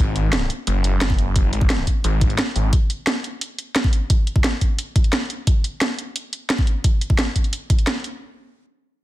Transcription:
0.00 detuned saw bass G#1
0.16 closed hi-hat
0.33 snare, closed hi-hat
0.50 closed hi-hat
0.67 detuned saw bass F#1, closed hi-hat
0.84 closed hi-hat
1.01 snare, closed hi-hat
1.10 kick
1.19 closed hi-hat
1.36 kick, closed hi-hat
1.53 detuned saw bass G#1, closed hi-hat
1.61 kick
1.70 snare, closed hi-hat
1.87 kick, closed hi-hat
2.04 detuned saw bass G#1, closed hi-hat
2.21 kick, closed hi-hat
2.30 closed hi-hat
2.38 snare, closed hi-hat
2.56 detuned saw bass G#1, closed hi-hat
2.73 kick, closed hi-hat
2.90 closed hi-hat
3.07 snare, closed hi-hat
3.24 closed hi-hat
3.41 closed hi-hat
3.58 closed hi-hat
3.76 snare, closed hi-hat
3.84 kick
3.93 closed hi-hat
4.10 kick, closed hi-hat
4.27 closed hi-hat
4.36 kick
4.44 snare, closed hi-hat
4.61 kick, closed hi-hat
4.79 closed hi-hat
4.96 kick, closed hi-hat
5.04 closed hi-hat
5.13 snare, closed hi-hat
5.30 closed hi-hat
5.47 kick, closed hi-hat
5.64 closed hi-hat
5.81 snare, closed hi-hat
5.99 closed hi-hat
6.16 closed hi-hat
6.33 closed hi-hat
6.50 snare, closed hi-hat
6.59 kick
6.67 closed hi-hat
6.84 kick, closed hi-hat
7.01 closed hi-hat
7.10 kick
7.19 snare, closed hi-hat
7.36 kick, closed hi-hat
7.44 closed hi-hat
7.53 closed hi-hat
7.70 kick, closed hi-hat
7.79 closed hi-hat
7.87 snare, closed hi-hat
8.04 closed hi-hat

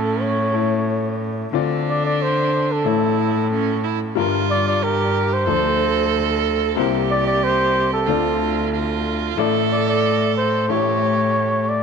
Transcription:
Already playing: upright piano A1 A2 A3 E4 C#5, cello A2, viola C#4, flugelhorn A4
0.21 flugelhorn C#5
0.53 upright piano A3 E4 C#5
1.53 upright piano D2 D3 C4 F4 D5, cello D3, viola D4
1.89 flugelhorn D5
2.05 flugelhorn D5
2.22 flugelhorn C5
2.72 flugelhorn A4
2.85 upright piano A1 A2 A3 E4 C#5, cello A2, viola E4
3.52 viola C#4
3.84 viola E4
4.15 upright piano G1 G2 G3 F4 A#4, cello G2, viola F4
4.51 flugelhorn D5
4.67 flugelhorn D5
4.83 viola G4, flugelhorn A#4
5.33 flugelhorn C5
5.47 upright piano D2 D3 F3 D4 C5, cello D2, viola A4
6.76 upright piano C2 C3 A#3 E4 C5, cello C2, viola G4
7.11 flugelhorn D5
7.27 flugelhorn D5
7.44 flugelhorn C5
7.93 flugelhorn A4
8.07 upright piano D2 D3 C4 F4 D5, cello D2, viola F4
8.73 viola F4
9.37 upright piano A1 A2 A3 E4 D5, cello A2, viola A4
9.72 flugelhorn D5
9.88 flugelhorn D5
10.37 flugelhorn C5
10.68 upright piano A1 A2 A3 E4 C#5, cello A2, viola G4, flugelhorn C#5
11.70 flugelhorn D5

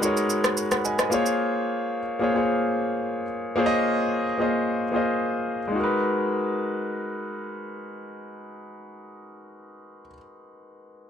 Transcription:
Already playing: grand piano D#4 F#4 A#4 B4 C#5
0.00 grand piano G#3 D#4 F#4, shaker
0.04 grand piano A#4 C#5
0.17 shaker
0.30 shaker
0.44 cross-stick, shaker
0.57 shaker
0.71 grand piano F#5 B5, cross-stick, shaker
0.85 grand piano D#5 G#5, shaker
0.99 grand piano A#4 D#5, cross-stick, shaker
1.10 grand piano A#3 F4 G#4 C5 C#5, shaker
1.26 shaker
2.19 grand piano A#3 F4 G#4 C5
2.23 grand piano C#5
2.33 grand piano A#3 F4 G#4 C5 C#5
3.56 grand piano A#3 F4 G#4 C5 C#5
3.66 grand piano D#5
4.38 grand piano A#3 F4 G#4 C5 D#5
4.92 grand piano A#3 F4 G#4 C5
4.96 grand piano D#5
5.68 grand piano G#3 D#4
5.76 grand piano F#4 A#4
5.83 grand piano B4

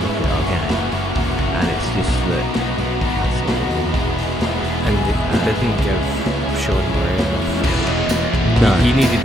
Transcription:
Already playing: overdriven electric guitar C#3 E3 G#3 C#4 E4, string machine B4 E5 G#5 C#6
0.00 fingered electric bass G#2, overdriven electric guitar G#3 C#4 E4, open hi-hat
0.24 fingered electric bass F#1, overdriven electric guitar F#2 C#3 E3 A#3 C#4 E4 F#4, string machine F#5 A#5, kick, open hi-hat
0.47 overdriven electric guitar E3 A#3 E4, open hi-hat
0.69 fingered electric bass F#1, overdriven electric guitar C#3 E3 A#3 C#4 E4 F#4, snare, open hi-hat
0.92 fingered electric bass F#1, overdriven electric guitar E3 A#3 E4, open hi-hat
1.15 fingered electric bass E1, overdriven electric guitar F#2 C#3 E3 A#3 C#4 E4 F#4, kick, open hi-hat
1.37 fingered electric bass F#1, overdriven electric guitar E3 A#3 C#4 E4 F#4, kick, open hi-hat
1.61 fingered electric bass F#1, overdriven electric guitar C#3 E3 A#3 C#4 E4 F#4, snare, open hi-hat
1.85 fingered electric bass A#1, overdriven electric guitar E3 A#3 E4, open hi-hat
2.08 fingered electric bass B1, overdriven electric guitar B2 F#3 B3 D#4 F#4, string machine D#5 F#5 B5, kick, open hi-hat
2.31 overdriven electric guitar F#3 B3 D#4, open hi-hat
2.54 fingered electric bass B1, overdriven electric guitar B2 F#3 B3 D#4 F#4, snare, open hi-hat
2.78 fingered electric bass B1, overdriven electric guitar F#3 B3 D#4, open hi-hat
3.01 fingered electric bass G#1, overdriven electric guitar B2 F#3 B3 D#4 F#4, kick, open hi-hat
3.22 fingered electric bass B1, overdriven electric guitar F#3 B3 D#4 F#4, kick, open hi-hat
3.47 fingered electric bass B1, overdriven electric guitar B2 F#3 B3 D#4 F#4, snare, open hi-hat
3.70 fingered electric bass D#2, overdriven electric guitar F#3 B3 D#4, open hi-hat
3.92 fingered electric bass E1, overdriven electric guitar E2 B2 E3 G#3 B3 E4 G#4, string machine G#4 E5, kick, open hi-hat
4.18 overdriven electric guitar G#3 B3 E4, open hi-hat
4.40 fingered electric bass E1, overdriven electric guitar E3 G#3 B3 E4 G#4, snare, open hi-hat
4.63 fingered electric bass E1, overdriven electric guitar G#3 B3 E4, open hi-hat
4.86 fingered electric bass C#2, overdriven electric guitar E2 B2 E3 G#3 B3 E4 G#4, kick, open hi-hat
5.09 fingered electric bass E1, overdriven electric guitar E3 G#3 B3 E4 G#4, kick, open hi-hat
5.32 fingered electric bass E1, overdriven electric guitar E3 G#3 B3 E4, snare, open hi-hat
5.36 overdriven electric guitar G#4
5.54 fingered electric bass G#1, overdriven electric guitar G#3 B3 E4, open hi-hat
5.77 fingered electric bass C#2, overdriven electric guitar C#3 E3 G#3 C#4 E4, string machine G#4 C#5 E5, kick, open hi-hat
6.01 overdriven electric guitar G#3 C#4 E4, open hi-hat
6.15 snare
6.24 fingered electric bass C#2, overdriven electric guitar C#3 E3 G#3 C#4 E4, snare, open hi-hat
6.47 fingered electric bass C#2, overdriven electric guitar G#3 C#4 E4, open hi-hat
6.69 fingered electric bass B1, overdriven electric guitar C#3 E3 G#3 C#4 E4, kick, open hi-hat
6.92 fingered electric bass C#2, overdriven electric guitar G#3 C#4 E4, kick, open hi-hat
7.15 fingered electric bass C#2, overdriven electric guitar C#3 E3 G#3 C#4 E4, soft synth lead C#5, snare, open hi-hat
7.38 fingered electric bass E2, overdriven electric guitar G#3 C#4 E4, open hi-hat
7.53 snare
7.60 distorted electric guitar E2 B2, overdriven electric guitar E2 E3 G#3 B3 E4, soft synth lead E5, kick, crash
7.65 fingered electric bass E1, overdriven electric guitar B2, distorted electric guitar E3
7.84 fingered electric bass E1, overdriven electric guitar G#3 B3 E4, soft synth lead D#5, ride
7.88 overdriven electric guitar E3 G#3 E4
8.08 fingered electric bass E1, overdriven electric guitar E2 B2 E3 G#3 B3 E4, snare, ride, tambourine
8.12 overdriven electric guitar G#3
8.30 fingered electric bass E1, overdriven electric guitar E3 G#3 B3 E4, soft synth lead E5, kick
8.34 overdriven electric guitar E3 G#3 B3, ride
8.54 fingered electric bass E1, distorted electric guitar E2 B2 E3, overdriven electric guitar E3 G#3 B3 E4, soft synth lead F#5, kick, ride
8.76 fingered electric bass E1, overdriven electric guitar G#3 B3 E4, soft synth lead E5, kick, ride
8.82 overdriven electric guitar E3
9.01 fingered electric bass E1, overdriven electric guitar E3 G#3 B3 E4, snare, ride, tambourine

